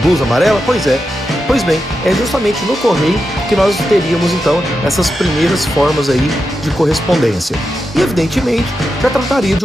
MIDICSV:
0, 0, Header, 1, 8, 480
1, 0, Start_track
1, 0, Tempo, 417537
1, 36, Time_signature, 4, 2, 24, 8
1, 11021, End_track
2, 0, Start_track
2, 0, Title_t, "Lead electric guitar"
2, 0, Program_c, 0, 29
2, 49, Note_on_c, 0, 71, 76
2, 275, Note_off_c, 0, 71, 0
2, 301, Note_on_c, 0, 74, 82
2, 515, Note_off_c, 0, 74, 0
2, 520, Note_on_c, 0, 76, 92
2, 750, Note_off_c, 0, 76, 0
2, 761, Note_on_c, 0, 74, 89
2, 991, Note_off_c, 0, 74, 0
2, 1013, Note_on_c, 0, 71, 77
2, 1237, Note_off_c, 0, 71, 0
2, 1239, Note_on_c, 0, 74, 83
2, 1470, Note_off_c, 0, 74, 0
2, 1477, Note_on_c, 0, 77, 89
2, 1942, Note_off_c, 0, 77, 0
2, 2929, Note_on_c, 0, 83, 106
2, 3155, Note_off_c, 0, 83, 0
2, 3161, Note_on_c, 0, 86, 83
2, 3391, Note_off_c, 0, 86, 0
2, 3417, Note_on_c, 0, 83, 80
2, 3639, Note_off_c, 0, 83, 0
2, 3642, Note_on_c, 0, 79, 85
2, 3872, Note_off_c, 0, 79, 0
2, 3887, Note_on_c, 0, 77, 84
2, 4099, Note_on_c, 0, 79, 84
2, 4114, Note_off_c, 0, 77, 0
2, 4339, Note_on_c, 0, 77, 88
2, 4340, Note_off_c, 0, 79, 0
2, 4580, Note_off_c, 0, 77, 0
2, 4588, Note_on_c, 0, 74, 88
2, 4824, Note_off_c, 0, 74, 0
2, 4830, Note_on_c, 0, 71, 89
2, 5065, Note_off_c, 0, 71, 0
2, 5085, Note_on_c, 0, 72, 92
2, 5546, Note_off_c, 0, 72, 0
2, 11021, End_track
3, 0, Start_track
3, 0, Title_t, "Overdriven electric guitar"
3, 0, Program_c, 1, 29
3, 280, Note_on_c, 1, 62, 79
3, 299, Note_on_c, 1, 59, 63
3, 315, Note_on_c, 1, 55, 65
3, 510, Note_off_c, 1, 55, 0
3, 516, Note_off_c, 1, 59, 0
3, 529, Note_off_c, 1, 62, 0
3, 1480, Note_on_c, 1, 50, 68
3, 1703, Note_off_c, 1, 50, 0
3, 2179, Note_on_c, 1, 60, 81
3, 2192, Note_on_c, 1, 57, 66
3, 2206, Note_on_c, 1, 53, 69
3, 2434, Note_off_c, 1, 53, 0
3, 2444, Note_off_c, 1, 57, 0
3, 2449, Note_off_c, 1, 60, 0
3, 3391, Note_on_c, 1, 48, 72
3, 3865, Note_off_c, 1, 48, 0
3, 4132, Note_on_c, 1, 60, 75
3, 4138, Note_on_c, 1, 57, 71
3, 4151, Note_on_c, 1, 53, 63
3, 4355, Note_off_c, 1, 53, 0
3, 4362, Note_off_c, 1, 57, 0
3, 4373, Note_off_c, 1, 60, 0
3, 5320, Note_on_c, 1, 48, 77
3, 5783, Note_off_c, 1, 48, 0
3, 11021, End_track
4, 0, Start_track
4, 0, Title_t, "Overdriven electric guitar"
4, 0, Program_c, 2, 29
4, 42, Note_on_c, 2, 43, 94
4, 51, Note_on_c, 2, 50, 95
4, 57, Note_on_c, 2, 55, 86
4, 57, Note_on_c, 2, 59, 88
4, 57, Note_on_c, 2, 62, 104
4, 70, Note_on_c, 2, 67, 96
4, 491, Note_off_c, 2, 43, 0
4, 500, Note_off_c, 2, 50, 0
4, 503, Note_off_c, 2, 55, 0
4, 505, Note_on_c, 2, 43, 94
4, 509, Note_off_c, 2, 59, 0
4, 510, Note_off_c, 2, 62, 0
4, 513, Note_on_c, 2, 50, 88
4, 517, Note_on_c, 2, 55, 84
4, 522, Note_off_c, 2, 67, 0
4, 523, Note_on_c, 2, 59, 92
4, 523, Note_on_c, 2, 62, 97
4, 536, Note_on_c, 2, 67, 111
4, 728, Note_off_c, 2, 67, 0
4, 739, Note_off_c, 2, 62, 0
4, 742, Note_on_c, 2, 67, 69
4, 747, Note_off_c, 2, 59, 0
4, 752, Note_off_c, 2, 55, 0
4, 753, Note_on_c, 2, 62, 63
4, 761, Note_on_c, 2, 59, 62
4, 766, Note_on_c, 2, 55, 53
4, 969, Note_off_c, 2, 55, 0
4, 977, Note_off_c, 2, 59, 0
4, 983, Note_on_c, 2, 55, 74
4, 985, Note_off_c, 2, 62, 0
4, 990, Note_off_c, 2, 43, 0
4, 991, Note_on_c, 2, 59, 69
4, 994, Note_off_c, 2, 50, 0
4, 995, Note_off_c, 2, 67, 0
4, 998, Note_on_c, 2, 62, 74
4, 1009, Note_on_c, 2, 67, 81
4, 1459, Note_off_c, 2, 55, 0
4, 1468, Note_off_c, 2, 59, 0
4, 1473, Note_on_c, 2, 55, 67
4, 1480, Note_off_c, 2, 62, 0
4, 1482, Note_on_c, 2, 59, 72
4, 1484, Note_off_c, 2, 67, 0
4, 1493, Note_on_c, 2, 62, 76
4, 1497, Note_on_c, 2, 67, 64
4, 1700, Note_off_c, 2, 55, 0
4, 1703, Note_off_c, 2, 67, 0
4, 1704, Note_off_c, 2, 59, 0
4, 1708, Note_on_c, 2, 65, 94
4, 1710, Note_off_c, 2, 62, 0
4, 1722, Note_on_c, 2, 60, 80
4, 1723, Note_on_c, 2, 57, 83
4, 1733, Note_on_c, 2, 48, 76
4, 1735, Note_on_c, 2, 53, 74
4, 1736, Note_on_c, 2, 41, 66
4, 1948, Note_off_c, 2, 48, 0
4, 1952, Note_off_c, 2, 41, 0
4, 1956, Note_on_c, 2, 41, 85
4, 1962, Note_off_c, 2, 53, 0
4, 1962, Note_on_c, 2, 48, 84
4, 1967, Note_on_c, 2, 53, 89
4, 1970, Note_off_c, 2, 57, 0
4, 1975, Note_on_c, 2, 57, 103
4, 1976, Note_off_c, 2, 60, 0
4, 1976, Note_off_c, 2, 65, 0
4, 1980, Note_on_c, 2, 65, 107
4, 1981, Note_on_c, 2, 60, 102
4, 2424, Note_off_c, 2, 48, 0
4, 2430, Note_off_c, 2, 41, 0
4, 2435, Note_on_c, 2, 41, 87
4, 2437, Note_on_c, 2, 48, 97
4, 2441, Note_off_c, 2, 57, 0
4, 2445, Note_off_c, 2, 53, 0
4, 2446, Note_on_c, 2, 57, 96
4, 2449, Note_on_c, 2, 53, 94
4, 2455, Note_off_c, 2, 60, 0
4, 2455, Note_off_c, 2, 65, 0
4, 2459, Note_on_c, 2, 60, 105
4, 2460, Note_on_c, 2, 65, 102
4, 2671, Note_off_c, 2, 65, 0
4, 2676, Note_on_c, 2, 65, 70
4, 2678, Note_off_c, 2, 60, 0
4, 2683, Note_on_c, 2, 60, 63
4, 2689, Note_off_c, 2, 57, 0
4, 2693, Note_on_c, 2, 57, 60
4, 2694, Note_off_c, 2, 53, 0
4, 2698, Note_on_c, 2, 53, 62
4, 2890, Note_off_c, 2, 53, 0
4, 2900, Note_off_c, 2, 57, 0
4, 2904, Note_on_c, 2, 53, 82
4, 2914, Note_off_c, 2, 60, 0
4, 2914, Note_on_c, 2, 57, 77
4, 2915, Note_off_c, 2, 65, 0
4, 2916, Note_off_c, 2, 48, 0
4, 2928, Note_on_c, 2, 60, 80
4, 2929, Note_on_c, 2, 65, 83
4, 3382, Note_off_c, 2, 53, 0
4, 3386, Note_off_c, 2, 57, 0
4, 3396, Note_on_c, 2, 53, 62
4, 3400, Note_on_c, 2, 57, 65
4, 3404, Note_off_c, 2, 60, 0
4, 3404, Note_off_c, 2, 65, 0
4, 3417, Note_on_c, 2, 60, 71
4, 3417, Note_on_c, 2, 65, 71
4, 3629, Note_off_c, 2, 65, 0
4, 3631, Note_off_c, 2, 60, 0
4, 3643, Note_on_c, 2, 65, 71
4, 3644, Note_on_c, 2, 60, 60
4, 3647, Note_off_c, 2, 57, 0
4, 3654, Note_off_c, 2, 53, 0
4, 3661, Note_on_c, 2, 57, 61
4, 3667, Note_on_c, 2, 53, 61
4, 3860, Note_off_c, 2, 41, 0
4, 3864, Note_off_c, 2, 53, 0
4, 3864, Note_on_c, 2, 41, 94
4, 3866, Note_off_c, 2, 57, 0
4, 3867, Note_off_c, 2, 60, 0
4, 3873, Note_on_c, 2, 48, 96
4, 3878, Note_on_c, 2, 53, 92
4, 3879, Note_on_c, 2, 57, 101
4, 3880, Note_off_c, 2, 65, 0
4, 3880, Note_on_c, 2, 60, 107
4, 3894, Note_on_c, 2, 65, 93
4, 4333, Note_off_c, 2, 41, 0
4, 4342, Note_off_c, 2, 48, 0
4, 4347, Note_on_c, 2, 41, 93
4, 4348, Note_off_c, 2, 57, 0
4, 4350, Note_off_c, 2, 53, 0
4, 4355, Note_off_c, 2, 60, 0
4, 4356, Note_on_c, 2, 48, 89
4, 4361, Note_off_c, 2, 65, 0
4, 4362, Note_on_c, 2, 57, 104
4, 4363, Note_on_c, 2, 53, 99
4, 4369, Note_on_c, 2, 60, 110
4, 4375, Note_on_c, 2, 65, 99
4, 4577, Note_off_c, 2, 65, 0
4, 4586, Note_off_c, 2, 60, 0
4, 4591, Note_on_c, 2, 65, 65
4, 4597, Note_off_c, 2, 53, 0
4, 4599, Note_off_c, 2, 57, 0
4, 4600, Note_on_c, 2, 60, 63
4, 4610, Note_on_c, 2, 53, 54
4, 4612, Note_on_c, 2, 57, 57
4, 4805, Note_off_c, 2, 53, 0
4, 4816, Note_off_c, 2, 57, 0
4, 4819, Note_on_c, 2, 53, 71
4, 4822, Note_off_c, 2, 60, 0
4, 4827, Note_off_c, 2, 65, 0
4, 4830, Note_on_c, 2, 57, 82
4, 4831, Note_off_c, 2, 41, 0
4, 4836, Note_off_c, 2, 48, 0
4, 4836, Note_on_c, 2, 60, 74
4, 4841, Note_on_c, 2, 65, 81
4, 5302, Note_off_c, 2, 53, 0
4, 5308, Note_off_c, 2, 57, 0
4, 5316, Note_on_c, 2, 53, 70
4, 5317, Note_off_c, 2, 60, 0
4, 5317, Note_off_c, 2, 65, 0
4, 5322, Note_on_c, 2, 57, 69
4, 5330, Note_on_c, 2, 60, 71
4, 5331, Note_on_c, 2, 65, 69
4, 5535, Note_off_c, 2, 65, 0
4, 5548, Note_on_c, 2, 65, 77
4, 5554, Note_off_c, 2, 60, 0
4, 5561, Note_off_c, 2, 57, 0
4, 5565, Note_off_c, 2, 53, 0
4, 5568, Note_on_c, 2, 60, 64
4, 5574, Note_on_c, 2, 57, 66
4, 5578, Note_on_c, 2, 53, 59
4, 5777, Note_off_c, 2, 65, 0
4, 5787, Note_off_c, 2, 60, 0
4, 5790, Note_off_c, 2, 57, 0
4, 5792, Note_off_c, 2, 53, 0
4, 6039, Note_on_c, 2, 43, 87
4, 6043, Note_on_c, 2, 50, 89
4, 6050, Note_on_c, 2, 55, 84
4, 6510, Note_off_c, 2, 43, 0
4, 6511, Note_off_c, 2, 50, 0
4, 6515, Note_off_c, 2, 55, 0
4, 6529, Note_on_c, 2, 48, 86
4, 6536, Note_on_c, 2, 60, 94
4, 6538, Note_on_c, 2, 55, 84
4, 6874, Note_off_c, 2, 48, 0
4, 6878, Note_off_c, 2, 60, 0
4, 6879, Note_off_c, 2, 55, 0
4, 6997, Note_on_c, 2, 43, 68
4, 7007, Note_on_c, 2, 50, 78
4, 7110, Note_off_c, 2, 50, 0
4, 7116, Note_off_c, 2, 43, 0
4, 7124, Note_on_c, 2, 50, 94
4, 7133, Note_on_c, 2, 57, 94
4, 7139, Note_on_c, 2, 62, 100
4, 7352, Note_off_c, 2, 50, 0
4, 7357, Note_off_c, 2, 57, 0
4, 7360, Note_off_c, 2, 62, 0
4, 7370, Note_on_c, 2, 43, 82
4, 7370, Note_on_c, 2, 50, 101
4, 7475, Note_off_c, 2, 43, 0
4, 7475, Note_off_c, 2, 50, 0
4, 7495, Note_on_c, 2, 43, 66
4, 7498, Note_on_c, 2, 50, 72
4, 7677, Note_off_c, 2, 43, 0
4, 7678, Note_off_c, 2, 50, 0
4, 7961, Note_on_c, 2, 45, 88
4, 7964, Note_on_c, 2, 52, 86
4, 7968, Note_on_c, 2, 57, 94
4, 8191, Note_off_c, 2, 45, 0
4, 8192, Note_off_c, 2, 52, 0
4, 8194, Note_off_c, 2, 57, 0
4, 8680, Note_on_c, 2, 43, 94
4, 8692, Note_on_c, 2, 50, 101
4, 8778, Note_off_c, 2, 50, 0
4, 8790, Note_off_c, 2, 43, 0
4, 8792, Note_on_c, 2, 50, 88
4, 8800, Note_on_c, 2, 57, 97
4, 8906, Note_off_c, 2, 50, 0
4, 8910, Note_off_c, 2, 57, 0
4, 8920, Note_on_c, 2, 43, 61
4, 8928, Note_on_c, 2, 50, 70
4, 9109, Note_off_c, 2, 43, 0
4, 9113, Note_off_c, 2, 50, 0
4, 9153, Note_on_c, 2, 43, 63
4, 9162, Note_on_c, 2, 50, 67
4, 9345, Note_off_c, 2, 43, 0
4, 9350, Note_off_c, 2, 50, 0
4, 9391, Note_on_c, 2, 43, 61
4, 9392, Note_on_c, 2, 50, 80
4, 9585, Note_off_c, 2, 43, 0
4, 9585, Note_off_c, 2, 50, 0
4, 9874, Note_on_c, 2, 43, 75
4, 9878, Note_on_c, 2, 50, 88
4, 9882, Note_on_c, 2, 55, 93
4, 10347, Note_off_c, 2, 43, 0
4, 10349, Note_off_c, 2, 50, 0
4, 10351, Note_off_c, 2, 55, 0
4, 10357, Note_on_c, 2, 48, 89
4, 10367, Note_on_c, 2, 55, 94
4, 10371, Note_on_c, 2, 60, 91
4, 10708, Note_off_c, 2, 48, 0
4, 10713, Note_off_c, 2, 55, 0
4, 10715, Note_off_c, 2, 60, 0
4, 10837, Note_on_c, 2, 43, 66
4, 10845, Note_on_c, 2, 50, 65
4, 10955, Note_off_c, 2, 43, 0
4, 10959, Note_off_c, 2, 50, 0
4, 10972, Note_on_c, 2, 50, 92
4, 10978, Note_on_c, 2, 62, 99
4, 10979, Note_on_c, 2, 57, 93
4, 11021, Note_off_c, 2, 50, 0
4, 11021, Note_off_c, 2, 57, 0
4, 11021, Note_off_c, 2, 62, 0
4, 11021, End_track
5, 0, Start_track
5, 0, Title_t, "Fingered electric bass"
5, 0, Program_c, 3, 33
5, 32, Note_on_c, 3, 31, 92
5, 222, Note_off_c, 3, 31, 0
5, 507, Note_on_c, 3, 31, 82
5, 699, Note_off_c, 3, 31, 0
5, 747, Note_on_c, 3, 31, 74
5, 844, Note_off_c, 3, 31, 0
5, 862, Note_on_c, 3, 35, 92
5, 1150, Note_off_c, 3, 35, 0
5, 1226, Note_on_c, 3, 36, 95
5, 1418, Note_off_c, 3, 36, 0
5, 1719, Note_on_c, 3, 29, 92
5, 2284, Note_off_c, 3, 29, 0
5, 2424, Note_on_c, 3, 36, 97
5, 2672, Note_on_c, 3, 29, 79
5, 2689, Note_off_c, 3, 36, 0
5, 2768, Note_off_c, 3, 29, 0
5, 2800, Note_on_c, 3, 29, 79
5, 2987, Note_off_c, 3, 29, 0
5, 3390, Note_on_c, 3, 29, 86
5, 3581, Note_off_c, 3, 29, 0
5, 3628, Note_on_c, 3, 36, 82
5, 3725, Note_off_c, 3, 36, 0
5, 3870, Note_on_c, 3, 29, 94
5, 4060, Note_off_c, 3, 29, 0
5, 4348, Note_on_c, 3, 29, 83
5, 4539, Note_off_c, 3, 29, 0
5, 4584, Note_on_c, 3, 29, 83
5, 4683, Note_off_c, 3, 29, 0
5, 4709, Note_on_c, 3, 33, 88
5, 4994, Note_off_c, 3, 33, 0
5, 5070, Note_on_c, 3, 29, 94
5, 5261, Note_off_c, 3, 29, 0
5, 5313, Note_on_c, 3, 33, 78
5, 5530, Note_off_c, 3, 33, 0
5, 5552, Note_on_c, 3, 31, 78
5, 5769, Note_off_c, 3, 31, 0
5, 6035, Note_on_c, 3, 31, 89
5, 6481, Note_off_c, 3, 31, 0
5, 6515, Note_on_c, 3, 36, 86
5, 6850, Note_off_c, 3, 36, 0
5, 6994, Note_on_c, 3, 31, 76
5, 7106, Note_off_c, 3, 31, 0
5, 7112, Note_on_c, 3, 38, 85
5, 7336, Note_off_c, 3, 38, 0
5, 7356, Note_on_c, 3, 31, 88
5, 7467, Note_off_c, 3, 31, 0
5, 7480, Note_on_c, 3, 31, 79
5, 7701, Note_off_c, 3, 31, 0
5, 7944, Note_on_c, 3, 33, 91
5, 8172, Note_off_c, 3, 33, 0
5, 8665, Note_on_c, 3, 31, 100
5, 8772, Note_off_c, 3, 31, 0
5, 8779, Note_on_c, 3, 38, 96
5, 8894, Note_off_c, 3, 38, 0
5, 8901, Note_on_c, 3, 31, 77
5, 9130, Note_off_c, 3, 31, 0
5, 9138, Note_on_c, 3, 31, 80
5, 9369, Note_off_c, 3, 31, 0
5, 9379, Note_on_c, 3, 31, 76
5, 9609, Note_off_c, 3, 31, 0
5, 9861, Note_on_c, 3, 31, 98
5, 10314, Note_off_c, 3, 31, 0
5, 10354, Note_on_c, 3, 36, 89
5, 10688, Note_off_c, 3, 36, 0
5, 10828, Note_on_c, 3, 31, 81
5, 10942, Note_off_c, 3, 31, 0
5, 10948, Note_on_c, 3, 38, 91
5, 11021, Note_off_c, 3, 38, 0
5, 11021, End_track
6, 0, Start_track
6, 0, Title_t, "Muted fingered electric bass strokes"
6, 6881, Note_on_c, 9, 29, 43
6, 6996, Note_off_c, 9, 29, 0
6, 10715, Note_on_c, 9, 29, 42
6, 10830, Note_off_c, 9, 29, 0
6, 11021, End_track
7, 0, Start_track
7, 0, Title_t, "Muted overdriven electric guitar strokes"
7, 6889, Note_on_c, 9, 29, 58
7, 7004, Note_off_c, 9, 29, 0
7, 10728, Note_on_c, 9, 29, 58
7, 10843, Note_off_c, 9, 29, 0
7, 11021, End_track
8, 0, Start_track
8, 0, Title_t, "Drums"
8, 34, Note_on_c, 9, 36, 110
8, 36, Note_on_c, 9, 46, 77
8, 149, Note_off_c, 9, 36, 0
8, 150, Note_off_c, 9, 46, 0
8, 271, Note_on_c, 9, 36, 79
8, 272, Note_on_c, 9, 46, 49
8, 386, Note_off_c, 9, 36, 0
8, 387, Note_off_c, 9, 46, 0
8, 513, Note_on_c, 9, 46, 70
8, 522, Note_on_c, 9, 38, 104
8, 628, Note_off_c, 9, 46, 0
8, 637, Note_off_c, 9, 38, 0
8, 643, Note_on_c, 9, 38, 32
8, 753, Note_on_c, 9, 46, 50
8, 758, Note_off_c, 9, 38, 0
8, 868, Note_off_c, 9, 46, 0
8, 1000, Note_on_c, 9, 46, 71
8, 1115, Note_off_c, 9, 46, 0
8, 1244, Note_on_c, 9, 46, 55
8, 1359, Note_off_c, 9, 46, 0
8, 1477, Note_on_c, 9, 46, 65
8, 1486, Note_on_c, 9, 38, 108
8, 1592, Note_off_c, 9, 46, 0
8, 1601, Note_off_c, 9, 38, 0
8, 1713, Note_on_c, 9, 36, 104
8, 1719, Note_on_c, 9, 46, 49
8, 1828, Note_off_c, 9, 36, 0
8, 1834, Note_off_c, 9, 46, 0
8, 1954, Note_on_c, 9, 46, 69
8, 2068, Note_off_c, 9, 46, 0
8, 2190, Note_on_c, 9, 36, 88
8, 2192, Note_on_c, 9, 46, 48
8, 2305, Note_off_c, 9, 36, 0
8, 2307, Note_off_c, 9, 46, 0
8, 2432, Note_on_c, 9, 46, 68
8, 2441, Note_on_c, 9, 38, 105
8, 2547, Note_off_c, 9, 46, 0
8, 2556, Note_off_c, 9, 38, 0
8, 2669, Note_on_c, 9, 46, 50
8, 2784, Note_off_c, 9, 46, 0
8, 2912, Note_on_c, 9, 46, 75
8, 3027, Note_off_c, 9, 46, 0
8, 3153, Note_on_c, 9, 46, 63
8, 3268, Note_off_c, 9, 46, 0
8, 3384, Note_on_c, 9, 46, 76
8, 3394, Note_on_c, 9, 38, 107
8, 3499, Note_off_c, 9, 46, 0
8, 3509, Note_off_c, 9, 38, 0
8, 3631, Note_on_c, 9, 36, 82
8, 3637, Note_on_c, 9, 46, 59
8, 3746, Note_off_c, 9, 36, 0
8, 3752, Note_off_c, 9, 46, 0
8, 3764, Note_on_c, 9, 38, 32
8, 3873, Note_on_c, 9, 46, 77
8, 3874, Note_on_c, 9, 36, 108
8, 3879, Note_off_c, 9, 38, 0
8, 3988, Note_off_c, 9, 46, 0
8, 3989, Note_off_c, 9, 36, 0
8, 4115, Note_on_c, 9, 36, 84
8, 4117, Note_on_c, 9, 46, 60
8, 4230, Note_off_c, 9, 36, 0
8, 4232, Note_off_c, 9, 46, 0
8, 4354, Note_on_c, 9, 46, 75
8, 4364, Note_on_c, 9, 38, 108
8, 4469, Note_off_c, 9, 46, 0
8, 4478, Note_off_c, 9, 38, 0
8, 4601, Note_on_c, 9, 46, 52
8, 4716, Note_off_c, 9, 46, 0
8, 4838, Note_on_c, 9, 46, 75
8, 4953, Note_off_c, 9, 46, 0
8, 5076, Note_on_c, 9, 46, 57
8, 5191, Note_off_c, 9, 46, 0
8, 5328, Note_on_c, 9, 38, 56
8, 5436, Note_on_c, 9, 48, 67
8, 5443, Note_off_c, 9, 38, 0
8, 5550, Note_off_c, 9, 48, 0
8, 5555, Note_on_c, 9, 45, 86
8, 5669, Note_off_c, 9, 45, 0
8, 5678, Note_on_c, 9, 43, 81
8, 5793, Note_off_c, 9, 43, 0
8, 5799, Note_on_c, 9, 36, 98
8, 5800, Note_on_c, 9, 49, 115
8, 5914, Note_off_c, 9, 36, 0
8, 5915, Note_off_c, 9, 49, 0
8, 6038, Note_on_c, 9, 36, 98
8, 6042, Note_on_c, 9, 46, 57
8, 6153, Note_off_c, 9, 36, 0
8, 6157, Note_off_c, 9, 46, 0
8, 6284, Note_on_c, 9, 46, 81
8, 6293, Note_on_c, 9, 38, 105
8, 6399, Note_off_c, 9, 46, 0
8, 6408, Note_off_c, 9, 38, 0
8, 6409, Note_on_c, 9, 38, 33
8, 6519, Note_on_c, 9, 36, 93
8, 6524, Note_off_c, 9, 38, 0
8, 6525, Note_on_c, 9, 46, 53
8, 6634, Note_off_c, 9, 36, 0
8, 6640, Note_off_c, 9, 46, 0
8, 6759, Note_on_c, 9, 46, 75
8, 6874, Note_off_c, 9, 46, 0
8, 6996, Note_on_c, 9, 46, 66
8, 7111, Note_off_c, 9, 46, 0
8, 7115, Note_on_c, 9, 36, 106
8, 7229, Note_on_c, 9, 46, 82
8, 7230, Note_off_c, 9, 36, 0
8, 7238, Note_on_c, 9, 38, 108
8, 7344, Note_off_c, 9, 46, 0
8, 7351, Note_on_c, 9, 36, 106
8, 7353, Note_off_c, 9, 38, 0
8, 7466, Note_off_c, 9, 36, 0
8, 7468, Note_on_c, 9, 46, 61
8, 7583, Note_off_c, 9, 46, 0
8, 7599, Note_on_c, 9, 38, 31
8, 7702, Note_on_c, 9, 46, 86
8, 7708, Note_on_c, 9, 36, 105
8, 7714, Note_off_c, 9, 38, 0
8, 7817, Note_off_c, 9, 46, 0
8, 7823, Note_off_c, 9, 36, 0
8, 7943, Note_on_c, 9, 46, 56
8, 7947, Note_on_c, 9, 36, 108
8, 8058, Note_off_c, 9, 46, 0
8, 8062, Note_off_c, 9, 36, 0
8, 8182, Note_on_c, 9, 46, 79
8, 8191, Note_on_c, 9, 38, 102
8, 8297, Note_off_c, 9, 46, 0
8, 8306, Note_off_c, 9, 38, 0
8, 8309, Note_on_c, 9, 38, 30
8, 8420, Note_on_c, 9, 46, 60
8, 8424, Note_off_c, 9, 38, 0
8, 8535, Note_off_c, 9, 46, 0
8, 8657, Note_on_c, 9, 46, 74
8, 8666, Note_on_c, 9, 36, 105
8, 8772, Note_off_c, 9, 46, 0
8, 8781, Note_off_c, 9, 36, 0
8, 8904, Note_on_c, 9, 46, 62
8, 9019, Note_off_c, 9, 46, 0
8, 9150, Note_on_c, 9, 46, 74
8, 9159, Note_on_c, 9, 38, 109
8, 9265, Note_off_c, 9, 46, 0
8, 9274, Note_off_c, 9, 38, 0
8, 9389, Note_on_c, 9, 46, 57
8, 9504, Note_off_c, 9, 46, 0
8, 9521, Note_on_c, 9, 38, 32
8, 9626, Note_on_c, 9, 46, 79
8, 9628, Note_on_c, 9, 36, 107
8, 9636, Note_off_c, 9, 38, 0
8, 9741, Note_off_c, 9, 46, 0
8, 9743, Note_off_c, 9, 36, 0
8, 9863, Note_on_c, 9, 46, 53
8, 9867, Note_on_c, 9, 36, 102
8, 9978, Note_off_c, 9, 46, 0
8, 9982, Note_off_c, 9, 36, 0
8, 10107, Note_on_c, 9, 46, 75
8, 10116, Note_on_c, 9, 38, 108
8, 10222, Note_off_c, 9, 46, 0
8, 10231, Note_off_c, 9, 38, 0
8, 10243, Note_on_c, 9, 38, 32
8, 10350, Note_on_c, 9, 36, 98
8, 10350, Note_on_c, 9, 46, 53
8, 10358, Note_off_c, 9, 38, 0
8, 10465, Note_off_c, 9, 36, 0
8, 10465, Note_off_c, 9, 46, 0
8, 10591, Note_on_c, 9, 46, 84
8, 10706, Note_off_c, 9, 46, 0
8, 10827, Note_on_c, 9, 46, 64
8, 10942, Note_off_c, 9, 46, 0
8, 10949, Note_on_c, 9, 36, 109
8, 11021, Note_off_c, 9, 36, 0
8, 11021, End_track
0, 0, End_of_file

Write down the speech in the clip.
blusa amarela? Pois é. Pois bem, é justamente no correio que nós teríamos então essas primeiras formas aí de correspondência. E evidentemente já trataria de